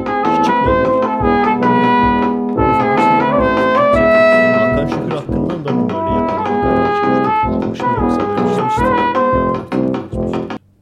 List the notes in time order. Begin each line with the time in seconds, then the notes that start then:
Already playing: A3 C4
0.06 G#4, davul high
0.24 E2 A4, davul high
0.35 davul high
0.44 B4, davul high
0.64 A1 C5, davul low
0.84 C5, davul high
1.02 A4, davul high
1.13 A4, davul high
1.20 E1 G#3 B3 G#4, davul low
1.33 davul high
1.41 A4, davul high
1.46 A4
1.60 B1 B4, davul high
1.73 davul high
1.84 davul high
1.99 E1, davul low
2.22 davul high
2.49 davul high
2.55 A1 A3 C4 A4, davul low
2.69 davul high
2.79 G#4, davul high
2.96 E2 A4, davul high
3.09 davul high
3.19 B4, davul high
3.29 D5
3.35 A1 C5, davul low
3.40 C5
3.57 davul high
3.75 D5, davul high
3.83 davul high
3.91 E1 G#3 B3 E5, davul low
3.96 E5
4.04 davul high
4.15 davul high
4.23 davul high
4.32 B1, davul high
4.44 davul high
4.54 davul high
4.64 davul high
4.71 E1, davul low
4.92 davul high
5.02 davul high
5.11 davul high
5.21 davul high
5.27 E1 G#3 B3, davul low
5.50 davul high
5.59 davul high
5.68 B1 G#3 B3, davul high
5.79 davul high
5.89 E4, davul high
6.07 E1 G#3 B3, davul low
6.18 davul high
6.29 davul high
6.38 A4
6.44 G#3 B3 G#4, davul high
6.54 davul high
6.62 F1 A3 C4, davul low
6.85 davul high
6.95 davul high
7.03 C2 A3 C4, davul high
7.24 A4, davul high
7.42 F1 A3 C4, davul low
7.53 davul high
7.62 davul high
7.80 A3 C4 B4, davul high
7.89 davul high
7.97 E1 G#3 B3 G#4, davul low
8.20 davul high
8.30 davul high
8.36 B1 G#3 B3, davul high
8.48 davul high
8.59 A4, davul high
8.77 E1 G#3 B3 B4, davul low
8.84 C5, davul high
8.92 B4
8.98 davul high
9.14 G#3 B3 C5, davul high
9.24 davul high
9.32 F1 A3 C4, davul low
9.55 davul high
9.71 C2 A3 C4, davul high
9.83 davul high
9.94 davul high
10.11 F1 A3 C4, davul low
10.23 davul high
10.33 davul high
10.43 davul high
10.49 A3 C4, davul high